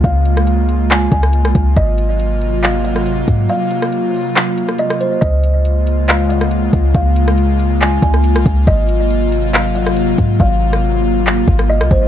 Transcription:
<<
  \new Staff \with { instrumentName = "Kalimba" } { \time 4/4 \key des \major \tempo 4 = 139 f''2 aes''8 aes''8 r4 | ees''2 f''8 ges''8 r4 | f''2 r4 ees''8 c''8 | ees''2 f''8 ges''8 r4 |
f''2 aes''8 aes''8 r4 | ees''2 f''8 ges''8 r4 | f''2 r4 ees''8 c''8 | }
  \new Staff \with { instrumentName = "Analog synth pad" } { \clef bass \time 4/4 \key des \major << { <bes f'>1 | <bes f'>1~ | <bes f'>1 | <bes f'>1~ |
<bes f'>1~ | <bes f'>1~ | <bes f'>1 | } \\ { <des aes>1 | <c ges>1~ | <c ges>1 | <des aes>1~ |
<des aes>1 | <c ges>1~ | <c ges>1 | } >> }
  \new Staff \with { instrumentName = "808-style bass" } { \clef bass \time 4/4 \key des \major des,2~ des,8 des,8. c,16 des,8 | aes,,2.~ aes,,8 aes,8 | r1 | des,2.~ des,8 des,8 |
des,2~ des,8 des,8. c,16 des,8 | aes,,2.~ aes,,8 aes,8 | aes,,2~ aes,,8 aes,,8. c,16 aes,,8 | }
  \new DrumStaff \with { instrumentName = "Drums" } \drummode { \time 4/4 <hh bd>8 hh16 ss16 hh8 hh8 <hc hh>8 <hh bd>16 ss16 hh16 ss16 <hh bd>8 | <hh bd>8 hh8 hh8 hh8 <hc hh>8 hh16 ss16 hh8 <hh bd>8 | hh8 hh16 ss16 hh8 hho8 <hc hh>8 hh16 ss16 hh16 ss16 hh8 | <hh bd>8 hh8 hh8 hh8 <hc hh>8 hh16 ss16 hh8 <hh bd>8 |
<hh bd>8 hh16 ss16 hh8 hh8 <hc hh>8 <hh bd>16 ss16 hh16 ss16 <hh bd>8 | <hh bd>8 hh8 hh8 hh8 <hc hh>8 hh16 ss16 hh8 <hh bd>8 | bd8. ss16 r4 hc8 bd16 ss16 r16 ss16 bd8 | }
>>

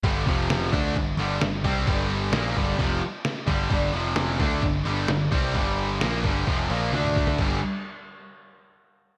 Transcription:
<<
  \new Staff \with { instrumentName = "Distorted electric guitar" } { \clef bass \time 4/4 \key g \minor \tempo 4 = 130 <g, d g>8 <f, c f>4 <d a d'>8 <g, d>8 <g, d g>8 <g, d>8 <c g c'>8 | <g, d g>4 <bes, f bes>8 <g, d g>8 <f, c f>8 r4 <g, d g>8 | <g, d g>8 <f, c f>4 <d a d'>8 <g, d>8 <g, d g>8 <g, d>8 <c g c'>8 | <g, d g>4 <bes, f bes>8 <g, d g>8 <f, c f>8 <bes, f bes>8 <d a d'>4 |
<g, d g>8 r2. r8 | }
  \new Staff \with { instrumentName = "Distorted electric guitar" } { \clef bass \time 4/4 \key g \minor <g, d g>8 <f, c f>4 <d a d'>8 <g, d>8 <g, d g>8 <g, d>8 <c g c'>8 | <g, d g>4 <bes, f bes>8 <g, d g>8 <f, c f>8 r4 <g, d g>8 | <g, d g>8 <f, c f>4 <d a d'>8 <g, d>8 <g, d g>8 <g, d>8 <c g c'>8 | <g, d g>4 <bes, f bes>8 <g, d g>8 <f, c f>8 <bes, f bes>8 <d a d'>4 |
<g, d g>8 r2. r8 | }
  \new Staff \with { instrumentName = "Overdriven electric guitar" } { \clef bass \time 4/4 \key g \minor <g, d g>8 <f, c f>4 <d a d'>8 <g, d>8 <g, d g>8 <g, d>8 <c g c'>8 | <g, d g>4 <bes, f bes>8 <g, d g>8 <f, c f>8 r4 <g, d g>8 | <g, d g>8 <f, c f>4 <d a d'>8 <g, d>8 <g, d g>8 <g, d>8 <c g c'>8 | <g, d g>4 <bes, f bes>8 <g, d g>8 <f, c f>8 <bes, f bes>8 <d a d'>4 |
<g, d g>8 r2. r8 | }
  \new Staff \with { instrumentName = "Picked electric bass" } { \clef bass \time 4/4 \key g \minor g,,8 f,,4 d,8 g,,8 g,,8 g,,8 c,8 | g,,4 bes,,8 g,,8 f,,8 r4 g,,8 | g,,8 f,,4 d,8 g,,8 g,,8 g,,8 c,8 | g,,4 bes,,8 g,,8 f,,8 bes,,8 d,4 |
g,,8 r2. r8 | }
  \new DrumStaff \with { instrumentName = "Drums" } \drummode { \time 4/4 <cymc bd>8 <cymc bd>8 <cymc sn>16 sn16 <cymc bd>8 <cymc bd>8 cymc8 <cymc sn>8 <cymc bd>8 | <cymc bd>8 cymc8 <cymc sn>8 <cymc bd>8 <cymc bd>8 cymc8 <cymc sn>8 <cymc bd>8 | <cymc bd>8 cymc8 <cymc sn>16 sn16 <cymc bd>8 <cymc bd>8 cymc8 <cymc sn>8 <cymc bd>8 | <cymc bd>8 cymc8 <cymc sn>8 <cymc bd>8 <cymc bd>8 cymc8 tommh16 toml16 bd16 tomfh16 |
<cymc bd>4 r4 r4 r4 | }
>>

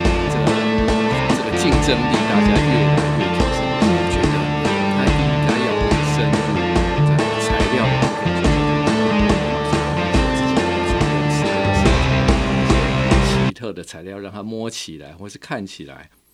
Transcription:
<<
  \new Staff \with { instrumentName = "Transistor combo organ" } { \time 4/4 \key c \lydian \tempo 4 = 142 << { r2 r8 b''8 a''8 fis''8 | r1 | r1 | r1 |
r1 | r1 | r1 | r1 | } \\ { <a' d'' a''>1 | <a' d'' a''>1~ | <a' d'' a''>1 | <a' d'' a''>1~ |
<a' d'' a''>1 | <a' d'' a''>1~ | <a' d'' a''>1 | <g' c'' e''>1 | } >> }
  \new Staff \with { instrumentName = "Distorted electric guitar" } { \time 4/4 \key c \lydian <f f'>8 d8 <a a'>4. <c c'>8 r8 <f f'>8 | <d d'>4 <a a'>8 <gis gis'>8 <d d'>4 d8 <f f'>8 | <c' c''>4 <f f'>4 <d d'>4 <g g'>4 | <d d'>4 <a a'>8 <gis gis'>8 <d d'>4 d8 <f f'>8~ |
<f f'>8 d8 <a a'>4. <c c'>8 r8 <f f'>8 | <d d'>4 <a a'>8 <gis gis'>8 <d d'>4 d8 <f f'>8 | <c' c''>4 <f f'>4 <d d'>4 <g g'>4 | <c g c'>2 <c g c'>2 | }
  \new Staff \with { instrumentName = "Picked electric bass" } { \clef bass \time 4/4 \key c \lydian f,8 d,8 a,4. c,8 r8 f,8 | d,4 a,8 gis,8 d,4 d,8 f,8 | c4 f,4 d,4 g,4 | d,4 a,8 gis,8 d,4 d,8 f,8~ |
f,8 d,8 a,4. c,8 r8 f,8 | d,4 a,8 gis,8 d,4 d,8 f,8 | c4 f,4 d,4 g,4 | c,8 c,8 c,8 c,8 c,8 c,8 c,4 | }
  \new DrumStaff \with { instrumentName = "Drums" } \drummode { \time 4/4 <hho bd sn>4 <hho sn>8. bd16 <hho bd sn>4 <hho sn>4 | <hho bd sn>4 <hho sn>8. bd16 <hho bd sn>4 <hho sn>4 | <hho bd sn>4 <hho sn>8. bd16 <hho bd sn>4 <hho sn>4 | <hho bd sn>4 <hho sn>8. bd16 <hho bd sn>4 <hho sn>4 |
<hho bd sn>4 <hho sn>8. bd16 <hho bd sn>4 <hho sn>4 | <hho bd sn>4 <hho sn>8. bd16 <hho bd sn>4 <hho sn>4 | <hho bd sn>4 <hho sn>8. bd16 <hho bd sn>4 sn8 toml16 tomfh16 | <cymc bd sn>4 <hho bd sn>4 <hho bd sn>4 <hho bd sn>4 | }
>>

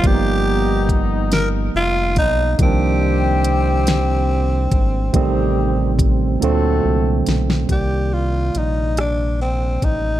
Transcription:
<<
  \new Staff \with { instrumentName = "Tenor saxophone" } { \time 6/8 \key c \dorian \tempo 4. = 47 g'4 r8 ais'8 f'8 dis'8 | c'2.~ | c'2 r4 | g'8 f'8 ees'8 d'8 c'8 ees'8 | }
  \new Staff \with { instrumentName = "Horn section" } { \time 6/8 \key c \dorian <dis b dis'>2~ <dis b dis'>8 r8 | <g ees' g'>2~ <g ees' g'>8 r8 | <g c' ees' g'>4 r8 <a c' fis' a'>4 r8 | r2. | }
  \new Staff \with { instrumentName = "Tine electric piano" } { \clef bass \time 6/8 \key c \dorian <f g ais b d' dis'>2. | <ees f g bes d'>2. | <c ees g a c'>4. <bes, d fis a c'>4. | <c ees g bes d''>2. | }
  \new Staff \with { instrumentName = "Analog synth bass" } { \clef bass \time 6/8 \key c \dorian g,,2 f,,8 b,,8 | c,2~ c,8 aes,,8 | a,,4. d,8 c,8 b,,8 | c,4 bes,,4. a,,8 | }
  \new DrumStaff \with { instrumentName = "Drums" } \drummode { \time 6/8 <hh bd>4 <hh bd>8 <hh sn>4 <hh bd>8 | <hh bd>4 hh8 <hh sn>4 <hh bd>8 | <hh bd>4 <hh bd>8 hh4 <hh sn>16 sn16 | <hh bd>4 hh8 <hh ss>4 <hh bd>8 | }
>>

